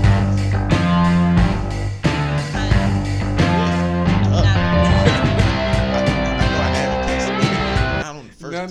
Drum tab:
HH |o-o-o-o-o-o-o-o-|o-o-o-o---------|x-x-x-x-x-x-x-x-|
SD |----o-------o---|----o---o-----oo|----o-------o---|
T2 |----------------|------------oo--|----------------|
BD |o-------o-------|o---------o-----|o-o---o-------o-|